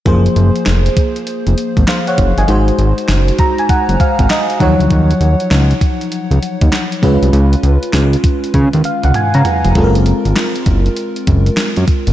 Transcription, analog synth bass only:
X:1
M:4/4
L:1/16
Q:"Swing 16ths" 1/4=99
K:Gblyd
V:1 name="Analog synth bass" clef=bass
G,,,2 G,,, z F,,,2 z3 F,,, z A,,, z2 G,,, =G,,, | A,,,2 A,,, z G,,,2 z3 G,,, z A,,, z2 E,, =D,, | E,,2 E,, z D,,2 z3 D,, z E,, z2 D,, C,, | D,,2 D,, z D,,2 z2 D, E,, z D,, z D, z F,,, |
G,,,3 A,,, z2 G,,,2 z2 G,,,2 z G,, z =G,,, |]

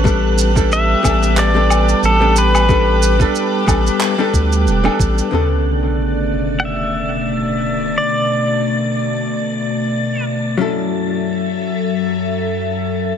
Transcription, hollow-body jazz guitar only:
X:1
M:4/4
L:1/16
Q:"Swing 16ths" 1/4=91
K:Bm
V:1 name="Hollow-body jazz guitar"
[G,B,DA]3 [G,B,DA]3 [G,B,DA]3 [G,B,DA]4 [G,B,DA]3 | [G,B,DA]3 [G,B,DA]3 [G,B,DA]3 [G,B,DA]4 [G,B,DA]3 | [C,D,B,A]16- | [C,D,B,A]16 |
[F,CEA]16 |]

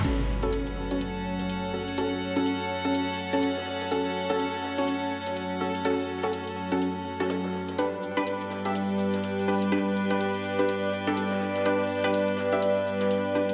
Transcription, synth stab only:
X:1
M:4/4
L:1/16
Q:"Swing 16ths" 1/4=124
K:F#phr
V:1 name="Synth stab"
[CFA]2 z [CFA]4 [CFc]2 z4 z [CFA] z | [CFA] z2 [CFA]4 [CFA] z3 [CFA]2 z3 | [CFA]2 z [CFA]4 [CFc]2 z4 z [CFA] z | [CFA] z2 [CFA]4 [CFA] z3 [CFA]2 z3 |
[DGB]2 z [DGB]4 [DGe]2 z4 z [DGB] z | [DGB] z2 [DGB]4 [DGB] z3 [DGA]2 z3 | [DGB]2 z [DGB]4 [DGe]2 z4 z [DGB] z |]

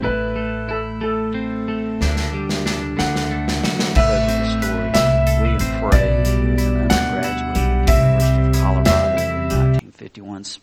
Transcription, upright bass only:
X:1
M:6/8
L:1/8
Q:3/8=61
K:Ador
V:1 name="Upright bass" clef=bass
A,,,6 | D,,3 D,,2 z | A,,,3 C,,2 A,,, | B,,,3 D,,2 B,,, |
C,,3 E,,2 C,, |]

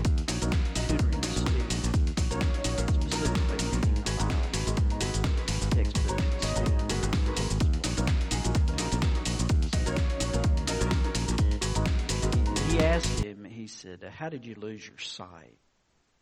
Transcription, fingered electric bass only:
X:1
M:4/4
L:1/16
Q:"Swing 16ths" 1/4=127
K:Ebm
V:1 name="Fingered electric bass" clef=bass
E,, z B,,, B,,, E,, z B,,, B,,, E,,2 B,,, B,,, E,, z B,,, B,,, | E,, z B,,, B,,, E,, z B,,, B,,, E,,2 B,,, B,,, E,, z B,,, B,,, | A,, z A,,, A,,, A,, z A,,, A,,, A,,2 A,,, A,,, z2 A,,, A,,, | A,, z A,,, A,,, A,, z A,,, A,,, A,,2 A,,, A,,, A,, z A,,, A,,, |
E,, z B,,, B,,, E,, z B,,, B,,, E,,2 B,,, B,,, E,, z B,,, B,,, | E,, z B,,, B,,, E,, z B,,, B,,, E,,2 B,,, B,,, E,, z B,,, B,,, | A,, z A,,, A,,, A,, z A,,, A,,, A,,2 A,,, A,,, A,, z A,,, A,,, |]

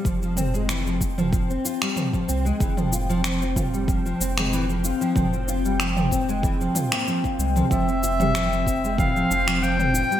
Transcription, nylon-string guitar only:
X:1
M:4/4
L:1/16
Q:"Swing 16ths" 1/4=94
K:Fm
V:1 name="Nylon-string guitar" clef=bass
F, F, C A, =E, F, F F, F, C F G, F, F, C A, | =E, F, F F, F, C F G, F, F, C A, E, F, F F, | F, C F G, F, F, C A, =E, F, F B, F, F A, F, | F, C F G, F, F, C A, =E, F, F F, F, C F G, |]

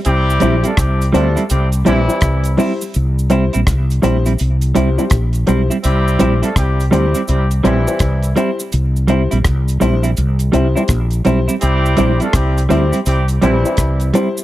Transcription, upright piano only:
X:1
M:4/4
L:1/16
Q:"Swing 16ths" 1/4=83
K:Cmix
V:1 name="Upright piano"
z2 [EGc] z3 [EGc] z3 [EGc] [EGc] z2 [EGc] z | z2 [EGc] z3 [EGc] z3 [EGc] [EGc] z2 [EGc] z | z2 [EGc] z3 [EGc] z3 [EGc] [EGc] z2 [EGc] z | z2 [EGc] z3 [EGc] z3 [EGc] [EGc] z2 [EGc] z |
z2 [EGc] z3 [EGc] z3 [EGc] [EGc] z2 [EGc] z |]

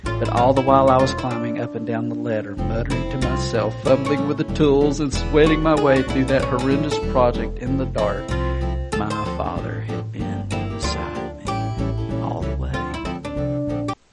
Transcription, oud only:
X:1
M:4/4
L:1/8
Q:"Swing" 1/4=189
K:Dm
V:1 name="Oud"
F E F E2 ^C F E | D6 z2 | z2 E2 F4 | E ^C2 z4 z |
E2 ^F2 ^G F E D | ^C E2 A2 z3 | z2 E2 F4 | A c2 z4 z |
z2 E2 F3 z | G6 z2 | F E E D4 G |]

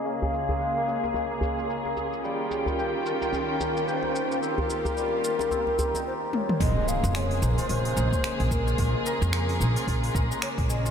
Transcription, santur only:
X:1
M:4/4
L:1/16
Q:"Swing 16ths" 1/4=110
K:Bbdor
V:1 name="Santur"
D A F B, A, B, A B, D B, D F B, B, A F | G, F D G, G B, F B, D F D B, G B, F B, | C F E B, G, B, F B, C B, C E z4 | A, A, A A, A, A B, F F A, A D A, A B, F |
F A, B F B A B, F F A, B A, B, B, D F |]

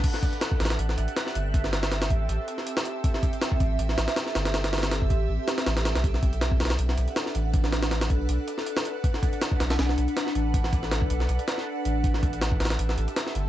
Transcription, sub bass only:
X:1
M:4/4
L:1/16
Q:"Swing 16ths" 1/4=160
K:Ador
V:1 name="Sub bass" clef=bass
z6 A,,,2 A,,,2 A,,, z3 G,,,2- | G,,,6 A,,,2 A,,, z6 z | z6 A,,,2 A,,,2 A,,, z3 G,,,2- | G,,,6 A,,,2 A,,, z3 A,,,3 B,,,- |
B,,,6 B,,,2 B,,,2 B,,, z3 A,,,2- | A,,,6 B,,,2 B,,, z6 z | z6 B,,,2 B,,,2 B,,, z3 A,,,2- | A,,,6 B,,,2 B,,, z4 z A,,,2- |
A,,,6 A,,,2 A,,,2 A,,, z3 G,,,2 |]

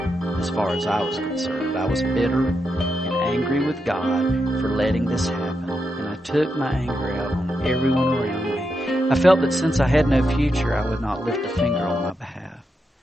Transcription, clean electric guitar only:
X:1
M:4/4
L:1/16
Q:"Swing 16ths" 1/4=99
K:Fmix
V:1 name="Clean electric guitar"
z4 _A2 A E C2 E2 C4 | z2 e2 c _A F A F2 C6- | C6 z8 z2 | z2 e2 c _A F A F2 C6- |
C6 z4 G B d f d2 |]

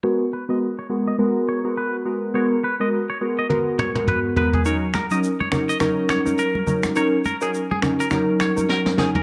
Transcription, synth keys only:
X:1
M:4/4
L:1/16
Q:"Swing 16ths" 1/4=104
K:G#m
V:1 name="Synth keys"
[G,B,FA] z2 [G,B,FA] z2 [G,B,FA] z [G,B,FA]3 [G,B,FA]3 [G,B,FA]2 | [G,B,FA] z2 [G,B,FA] z2 [G,B,FA] z [G,B,FA]3 [G,B,FA]3 [G,B,FA]2 | [F,CDA] z2 [F,CDA] z2 [F,CDA] z [F,CDA]3 [F,CDA]3 [F,CDA]2 | [F,CDA] z2 [F,CDA] z2 [F,CDA] z [F,CDA]3 [F,CDA]3 [F,CDA]2 |]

